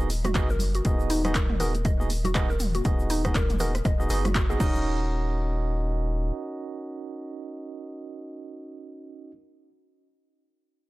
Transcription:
Already playing: sub bass D#1
0.10 open hi-hat, muted conga, shaker
0.24 synth pluck F#4, cross-stick, closed hi-hat, mid tom, low conga, shaker
0.35 sub bass F#1, tine electric piano B3 D#4 F#4 G#4 D#5, kick, clap, closed hi-hat, shaker
0.50 synth pluck A#4, muted conga, shaker
0.59 open hi-hat, low conga, shaker
0.74 synth pluck F#4, closed hi-hat, shaker
0.85 sub bass D#1, tine electric piano B3 D#4 F#4 G#4 D#5, kick, closed hi-hat, muted conga, high conga, shaker
1.00 shaker
1.10 synth pluck D#4, open hi-hat, shaker
1.25 tine electric piano B3 D#4 F#4 G#4 D#5, cross-stick, closed hi-hat, low conga, shaker
1.35 synth pluck A#4, kick, clap, closed hi-hat, muted conga, shaker
1.50 mid tom, high conga
1.60 tine electric piano B3 D#4 F#4 G#4 D#5, synth pluck A#4, open hi-hat, shaker
1.75 closed hi-hat, muted conga, shaker
1.85 synth pluck D#5, kick, closed hi-hat, shaker
1.99 tine electric piano B3 D#4 F#4 G#4 D#5, high conga, shaker
2.10 open hi-hat, muted conga, shaker
2.24 synth pluck F#4, closed hi-hat, low conga, shaker
2.35 tine electric piano B3 D#4 F#4 G#4 D#5, kick, cross-stick, clap, closed hi-hat, low conga, shaker
2.50 synth pluck A#4, muted conga, shaker
2.60 mid tom, open hi-hat, shaker
2.75 synth pluck F#4, closed hi-hat, high conga, shaker
2.85 sub bass D#1, tine electric piano B3 D#4 F#4 G#4 D#5, kick, closed hi-hat, muted conga, high conga, shaker
3.00 shaker
3.10 synth pluck D#4, open hi-hat, shaker
3.25 tine electric piano B3 D#4 F#4 G#4 D#5, kick, cross-stick, closed hi-hat, high conga, low conga, shaker
3.35 synth pluck A#4, kick, clap, closed hi-hat, muted conga, shaker
3.50 closed hi-hat, mid tom, high conga, shaker
3.60 tine electric piano B3 D#4 F#4 G#4 D#5, synth pluck A#4, open hi-hat, shaker
3.75 cross-stick, closed hi-hat, muted conga, shaker
3.85 sub bass D#1, synth pluck D#5, kick, cross-stick, closed hi-hat, low conga, shaker
4.00 tine electric piano B3 D#4 F#4 G#4 D#5, shaker
4.09 sub bass F#1, tine electric piano B3 D#4 F#4 G#4 D#5, synth pluck G#4, open hi-hat, muted conga, high conga, shaker
4.25 synth pluck F#4, cross-stick, closed hi-hat, mid tom, low conga, shaker
4.35 synth pluck F#4, kick, clap, closed hi-hat, shaker
4.50 tine electric piano B3 D#4 F#4 G#4 D#5, synth pluck G#4, muted conga, shaker
4.60 sub bass D#1, tine electric piano C#4 D#4 F#4 A#4 D#5, synth pluck D#4, kick, crash, low conga, shaker
4.75 shaker

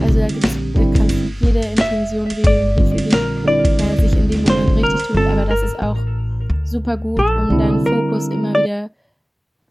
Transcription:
Already playing: upright bass C2, tine electric piano D3 G3 C4 E4 G4, hollow-body jazz guitar G4
0.09 kick
0.29 muted upright bass stroke, ride
0.41 upright bass A#1, snare, hi-hat pedal, ride
0.74 tine electric piano D3 G3 C4 E4, kick
0.95 muted upright bass stroke, kick, ride
1.09 upright bass G1, ride
1.43 kick, snare
1.62 ride
1.77 upright bass F1, snare, hi-hat pedal, ride
1.81 hollow-body jazz guitar E5
2.30 muted upright bass stroke, ride
2.44 upright bass G1, hollow-body jazz guitar D5, kick, ride
2.76 tine electric piano D3 G3 C4 F4, kick
2.98 muted upright bass stroke, ride
3.10 upright bass A#1, hollow-body jazz guitar A#4, snare, hi-hat pedal, ride
3.44 tine electric piano D3 G3 C4 E4, hollow-body jazz guitar D5
3.65 muted upright bass stroke, kick, ride
3.79 upright bass D2, ride
3.99 kick
4.13 kick
4.32 snare, ride
4.45 upright bass F1, tine electric piano D3 G3 C4 F4, snare, hi-hat pedal, ride
4.50 hollow-body jazz guitar C5
4.68 kick
4.83 hollow-body jazz guitar A#4
5.00 muted upright bass stroke, ride
5.12 upright bass G1, tine electric piano D3 G3 C4 F4
5.17 hollow-body jazz guitar A4
5.51 hollow-body jazz guitar A#4
5.68 muted upright bass stroke
5.82 upright bass A1
6.50 upright bass D2
7.17 upright bass A#1, hollow-body jazz guitar A4
7.49 upright bass C2, tine electric piano D3 G3 C4 E4
7.86 hollow-body jazz guitar A#4
8.55 hollow-body jazz guitar D5

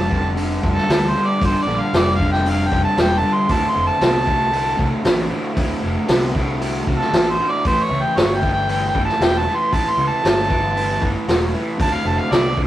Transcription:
Already playing: fingered electric bass F1, harmonica A5
0.10 overdriven electric guitar G2 D3, kick
0.36 overdriven electric guitar G2 D3, open hi-hat
0.62 fingered electric bass F1, overdriven electric guitar G2 D3, kick
0.74 harmonica A4, snare
0.89 fingered electric bass D2, overdriven electric guitar G2 E3, snare, open hi-hat
1.09 harmonica C5
1.15 overdriven electric guitar G2 D3
1.27 harmonica D5
1.41 fingered electric bass G1, overdriven electric guitar G2 D3, harmonica C5, kick, open hi-hat
1.62 harmonica D5
1.67 fingered electric bass A#1, overdriven electric guitar G2 D3
1.80 harmonica F5
1.93 fingered electric bass F1, overdriven electric guitar G2 E3, snare, open hi-hat
1.98 harmonica D5
2.16 overdriven electric guitar G2 D3, harmonica F5
2.20 kick
2.32 harmonica G5, snare
2.45 overdriven electric guitar G2 D3, harmonica F5, open hi-hat
2.67 harmonica G5
2.72 fingered electric bass F1, overdriven electric guitar G2 D3, kick
2.84 harmonica A5
2.97 fingered electric bass E1, overdriven electric guitar G2 E3, snare, open hi-hat
3.01 harmonica G5
3.18 harmonica A5
3.23 overdriven electric guitar G2 D3
3.34 harmonica C6
3.48 fingered electric bass D1, overdriven electric guitar D2 A2, harmonica A5, kick, open hi-hat
3.69 harmonica C6
3.74 fingered electric bass F1, overdriven electric guitar D2 A2
3.87 harmonica A5
4.00 fingered electric bass C2, overdriven electric guitar D2 B2, snare, open hi-hat
4.25 overdriven electric guitar D2 A2, kick
4.52 overdriven electric guitar D2 A2, open hi-hat
4.77 fingered electric bass C2, overdriven electric guitar D2 A2, kick
5.04 fingered electric bass A1, overdriven electric guitar D2 B2, snare, open hi-hat
5.29 overdriven electric guitar D2 A2
5.55 fingered electric bass D1, overdriven electric guitar D2 A2, kick, open hi-hat
5.81 fingered electric bass F1, overdriven electric guitar D2 A2
6.07 fingered electric bass C2, overdriven electric guitar D2 B2, snare, open hi-hat
6.34 overdriven electric guitar D2 A2, kick
6.60 overdriven electric guitar D2 A2, open hi-hat
6.87 fingered electric bass C2, overdriven electric guitar D2 A2, kick
6.96 harmonica A4
7.01 snare
7.12 fingered electric bass A1, overdriven electric guitar D2 B2, snare, open hi-hat
7.31 harmonica C5
7.39 overdriven electric guitar D2 A2
7.50 harmonica D5
7.64 fingered electric bass A1, overdriven electric guitar A2 E3, harmonica C5, kick, open hi-hat
7.84 harmonica C#5
7.90 fingered electric bass C#2, overdriven electric guitar A2 E3
8.02 harmonica G5
8.16 fingered electric bass G1, overdriven electric guitar A2 F#3, harmonica C#5, snare, open hi-hat
8.36 harmonica G5
8.42 overdriven electric guitar A2 E3, kick
8.53 harmonica G5
8.69 overdriven electric guitar A2 E3, harmonica G5, open hi-hat
8.88 harmonica G5
8.95 fingered electric bass G1, overdriven electric guitar A2 E3, kick
9.05 harmonica A5, snare
9.20 fingered electric bass E1, overdriven electric guitar A2 F#3, harmonica G5, snare, open hi-hat
9.38 harmonica A5
9.47 overdriven electric guitar A2 E3
9.56 harmonica C6
9.72 fingered electric bass A1, overdriven electric guitar A2 E3, harmonica A5, kick, open hi-hat
9.89 harmonica C6
9.97 fingered electric bass C#2, overdriven electric guitar A2 E3
10.08 harmonica A5
10.23 fingered electric bass G1, overdriven electric guitar A2 F#3, snare, open hi-hat
10.48 overdriven electric guitar A2 E3, kick
10.75 overdriven electric guitar A2 E3, open hi-hat
11.01 fingered electric bass G1, overdriven electric guitar A2 E3, kick
11.27 fingered electric bass E1, overdriven electric guitar A2 F#3, snare, open hi-hat
11.54 overdriven electric guitar A2 E3
11.78 fingered electric bass D1, overdriven electric guitar D2 A2, harmonica A5, kick, open hi-hat
11.94 harmonica F5
12.04 fingered electric bass F1, overdriven electric guitar D2 A2
12.08 harmonica A5
12.20 harmonica F5
12.31 fingered electric bass C2, overdriven electric guitar D2 B2, harmonica D5, snare, open hi-hat
12.56 overdriven electric guitar D2 A2, kick

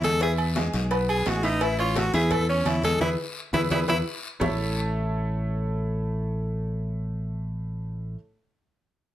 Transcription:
Already playing: fingered electric bass E2
0.03 grand piano G#3 G#4 G#5, tenor saxophone A4, cowbell, high conga, short guiro
0.21 grand piano E3 E4 E5, tenor saxophone G#4, cowbell, high conga, low agogo, long guiro
0.38 high conga, low agogo
0.56 grand piano G#3 G#4 G#5, cowbell, high conga, short guiro
0.74 fingered electric bass B1, cowbell, short guiro
0.91 grand piano B3 B4 B5, cowbell, high conga, low agogo, long guiro
1.09 tenor saxophone G#4, high conga, low agogo
1.26 fingered electric bass A1, grand piano G#3 G#4 G#5, tenor saxophone F#4, cowbell, high conga, low timbale, low agogo, short guiro
1.43 grand piano E3 E4 E5, tenor saxophone D#4, cowbell, short guiro
1.61 tenor saxophone E4, cowbell, low agogo, long guiro
1.79 grand piano C#4 C#5 C#6, tenor saxophone F4, high conga, low agogo
1.96 grand piano A3 A4 A5, tenor saxophone F#4, cowbell, high conga, low agogo, short guiro
2.13 fingered electric bass E2, grand piano E3 E4 E5, tenor saxophone G#4, cowbell, short guiro
2.31 tenor saxophone A4, cowbell, high conga, low conga, low agogo, long guiro
2.48 grand piano C#4 C#5 C#6, tenor saxophone C#4, high conga
2.65 fingered electric bass E2, tenor saxophone E4, cowbell, high conga, low agogo, short guiro
2.83 grand piano G#3 G#4 G#5, tenor saxophone A4, cowbell, high conga, short guiro
3.00 fingered electric bass E2, tenor saxophone E4, grand piano E4 G#4 B4, cowbell, high conga, high timbale, long guiro
3.53 fingered electric bass E2, tenor saxophone E4, grand piano E4 G#4 B4, cowbell, high conga, high timbale, long guiro
3.70 fingered electric bass E2, grand piano E4 G#4 B4, tenor saxophone E4, cowbell, high conga, high timbale, long guiro
3.88 fingered electric bass E2, grand piano E4 G#4 B4, tenor saxophone E4, cowbell, high conga, high timbale, long guiro
4.40 fingered electric bass A1, grand piano A3 E4 A4 C#5 E5 A5, low bongo, low conga, low timbale, long guiro

